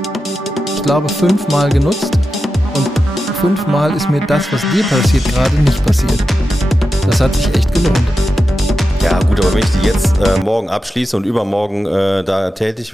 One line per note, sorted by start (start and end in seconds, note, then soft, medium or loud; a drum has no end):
0.00 3.38 G3 medium
0.00 3.38 D4 medium
0.00 3.38 G4 medium
0.00 3.38 G5 medium
0.00 riser medium
0.04 closed hi-hat medium
0.15 0.19 G#3 medium
0.15 closed hi-hat soft
0.15 high bongo medium
0.25 0.35 G3 medium
0.25 open hi-hat loud
0.36 closed hi-hat medium
0.46 0.50 G#3 medium
0.46 closed hi-hat medium
0.57 0.66 G3 medium
0.57 closed hi-hat soft
0.57 high bongo soft
0.67 open hi-hat loud
0.77 0.81 G#3 medium
0.77 closed hi-hat medium
0.88 0.98 G3 medium
0.88 closed hi-hat medium
0.88 high bongo soft
1.09 1.13 G#3 medium
1.09 open hi-hat loud
1.19 1.29 G3 medium
1.19 closed hi-hat medium
1.29 closed hi-hat medium
1.29 high bongo medium
1.40 1.44 G#3 medium
1.50 1.60 G3 medium
1.50 open hi-hat loud
1.61 closed hi-hat medium
1.71 1.75 G#3 medium
1.71 kick loud
1.71 closed hi-hat medium
1.71 high bongo soft
1.82 1.91 G3 medium
1.82 closed hi-hat soft
1.92 open hi-hat loud
2.02 2.06 G#3 medium
2.02 closed hi-hat medium
2.02 high bongo soft
2.13 2.23 G3 medium
2.13 kick loud
2.13 closed hi-hat medium
2.23 closed hi-hat soft
2.34 2.38 G#3 medium
2.34 open hi-hat loud
2.44 2.54 G3 medium
2.44 closed hi-hat medium
2.44 high bongo medium
2.54 kick loud
2.54 closed hi-hat medium
2.65 2.69 G#3 medium
2.75 2.85 G3 medium
2.75 open hi-hat loud
2.86 closed hi-hat medium
2.86 high bongo soft
2.96 3.00 G#3 medium
2.96 kick loud
2.96 closed hi-hat medium
3.07 3.16 G3 medium
3.17 open hi-hat loud
3.17 high bongo soft
3.27 3.31 G#3 medium
3.27 closed hi-hat medium
3.38 3.48 G3 medium
3.59 3.63 G#3 medium
3.69 3.79 G3 medium
3.90 3.94 G#3 medium
4.00 4.10 G3 medium
4.21 4.25 G#3 medium
4.21 reverse cymbal medium
4.32 4.41 G3 medium
4.52 4.56 G#3 medium
4.63 4.73 G3 medium
4.84 4.88 G#3 medium
4.94 5.04 G3 medium
5.04 10.42 G3 medium
5.04 10.42 D4 medium
5.04 kick loud
5.04 closed hi-hat medium
5.04 crash loud
5.04 impact medium
5.15 5.22 G1 medium
5.15 closed hi-hat soft
5.25 5.32 G1 loud
5.25 5.29 G#3 medium
5.25 open hi-hat loud
5.25 high bongo soft
5.36 5.43 G1 medium
5.36 5.46 G3 medium
5.36 closed hi-hat medium
5.46 kick loud
5.46 clap loud
5.46 closed hi-hat medium
5.56 5.63 G1 medium
5.56 5.61 G#3 medium
5.56 closed hi-hat soft
5.67 5.74 G1 loud
5.67 5.77 G3 medium
5.67 open hi-hat loud
5.67 high bongo medium
5.77 5.84 G1 medium
5.77 closed hi-hat medium
5.88 5.92 G#3 medium
5.88 kick loud
5.88 closed hi-hat medium
5.98 6.05 G1 medium
5.98 6.08 G3 medium
6.09 6.15 G1 loud
6.09 open hi-hat loud
6.09 high bongo soft
6.19 6.26 G1 medium
6.19 6.23 G#3 medium
6.19 closed hi-hat medium
6.29 6.39 G3 medium
6.29 kick loud
6.29 clap loud
6.29 closed hi-hat medium
6.40 6.47 G1 medium
6.40 high bongo soft
6.50 6.57 G1 loud
6.50 6.54 G#3 medium
6.50 open hi-hat loud
6.61 6.68 G1 loud
6.61 6.71 G3 medium
6.61 closed hi-hat medium
6.71 kick loud
6.71 closed hi-hat medium
6.81 6.88 G1 medium
6.81 6.86 G#3 medium
6.81 closed hi-hat soft
6.81 high bongo medium
6.92 6.99 G1 loud
6.92 7.02 G3 medium
6.92 open hi-hat loud
7.02 7.09 G2 medium
7.02 closed hi-hat medium
7.13 7.17 G#3 medium
7.13 kick loud
7.13 clap loud
7.13 closed hi-hat medium
7.23 7.30 G1 medium
7.23 7.33 G3 medium
7.23 closed hi-hat soft
7.23 high bongo soft
7.34 7.40 F1 loud
7.34 open hi-hat loud
7.44 7.51 G1 medium
7.44 7.48 G#3 medium
7.44 closed hi-hat medium
7.54 7.64 G3 medium
7.54 kick loud
7.54 closed hi-hat medium
7.54 high bongo soft
7.65 7.72 D1 medium
7.75 7.82 G1 loud
7.75 7.79 G#3 medium
7.75 open hi-hat loud
7.86 7.93 G1 medium
7.86 7.96 G3 medium
7.86 clap soft
7.86 closed hi-hat medium
7.96 kick loud
7.96 clap loud
7.96 closed hi-hat medium
7.96 high bongo medium
8.06 8.13 G1 medium
8.06 8.11 G#3 medium
8.17 8.24 G1 loud
8.17 8.27 G3 medium
8.17 open hi-hat medium
8.27 8.34 G1 loud
8.27 closed hi-hat medium
8.38 8.42 G#3 medium
8.38 kick loud
8.38 closed hi-hat medium
8.38 high bongo soft
8.48 8.55 G1 medium
8.48 8.58 G3 medium
8.48 closed hi-hat soft
8.59 8.65 G1 loud
8.59 open hi-hat loud
8.69 8.76 G1 loud
8.69 8.73 G#3 medium
8.69 closed hi-hat medium
8.69 high bongo soft
8.79 8.89 G3 medium
8.79 kick loud
8.79 clap loud
8.79 closed hi-hat medium
8.90 8.97 G1 medium
8.90 closed hi-hat soft
9.00 9.07 G1 loud
9.00 9.04 G#3 medium
9.00 open hi-hat loud
9.11 9.18 G1 medium
9.11 9.21 G3 medium
9.11 closed hi-hat medium
9.11 high bongo medium
9.21 kick loud
9.21 closed hi-hat medium
9.31 9.38 G1 medium
9.31 9.36 G#3 medium
9.42 9.49 G1 loud
9.42 9.52 G3 medium
9.42 open hi-hat loud
9.52 9.59 G1 medium
9.52 closed hi-hat medium
9.52 high bongo soft
9.63 9.67 G#3 medium
9.63 kick loud
9.63 clap loud
9.63 closed hi-hat medium
9.73 9.80 G1 medium
9.73 9.83 G3 medium
9.84 9.91 G1 loud
9.84 open hi-hat loud
9.84 high bongo soft
9.94 10.01 G1 medium
9.94 9.98 G#3 medium
9.94 closed hi-hat medium
10.04 10.14 G3 medium
10.04 kick loud
10.04 closed hi-hat medium
10.15 10.22 G1 medium
10.15 closed hi-hat soft
10.25 10.32 G1 loud
10.25 10.29 G#3 medium
10.25 open hi-hat loud
10.25 high bongo medium
10.36 10.42 G2 medium
10.36 10.42 G3 medium
10.36 closed hi-hat medium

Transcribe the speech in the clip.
ich glaube, fünfmal genutzt fünfmal ist mir das, was dir passiert gerade, nicht passiert. Das hat sich echt gelohnt. Ja, gut, aber wenn ich die jetzt äh, morgen abschließe und übermorgen äh, da tätig